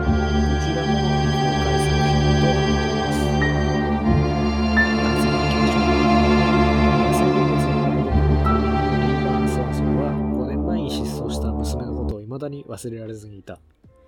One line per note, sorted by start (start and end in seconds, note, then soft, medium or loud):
0.00 4.04 D2 medium
0.00 4.04 D2 soft
0.00 4.04 G4 soft
0.00 1.68 F5 soft
0.00 1.68 F6 soft
0.04 0.67 D2 soft
0.04 3.71 G6 soft
0.04 3.04 G#6 soft
3.42 5.39 A#6 soft
4.07 4.72 D2 medium
4.07 8.09 D2 medium
4.07 8.08 F4 medium
4.07 7.74 D6 soft
4.07 6.39 F6 soft
4.76 7.75 E6 soft
4.76 6.74 A6 medium
8.12 8.76 D2 soft
8.12 12.11 D2 medium
8.12 10.11 D2 soft
8.12 10.11 G4 soft
8.46 10.11 E6 soft